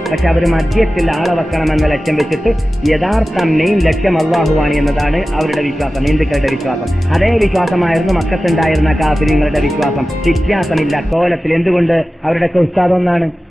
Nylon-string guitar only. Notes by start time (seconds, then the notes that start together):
Already playing: C5
0.73 G#4
1.00 G4
1.81 G4
3.40 D#4
3.66 F4
4.21 G4
4.35 G#4
4.48 C5
4.74 A#4
7.70 D#4
7.96 F4
8.23 G4
8.49 G#4
9.03 G4
9.29 F4
9.56 A#4
9.83 G#4
10.10 C5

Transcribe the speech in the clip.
പക്ഷെ അവർ മദ്യത്തിൽ ആളെ വെക്കണമെന്ന ലക്ഷ്യം വെച്ചിട്ട് യഥാർത്ഥ മെയിൻ ലക്ഷ്യം അള്ളാഹുവാണ് എന്നതാണ് അവരുടെ വിശ്വാസം ഹിന്ദുക്കളുടെ വിശ്വാസം. അതേ വിശ്വാസമായിരുന്നു മക്കത്തുണ്ടായിരുന്ന കാഫിര്യങ്ങളുടെ വിശ്വാസം. വ്യത്യാസമില്ല. കോലത്തിൽ എന്തുകൊണ്ട് അവരുടെ ഉസ്താദ് ഒന്നാണ്?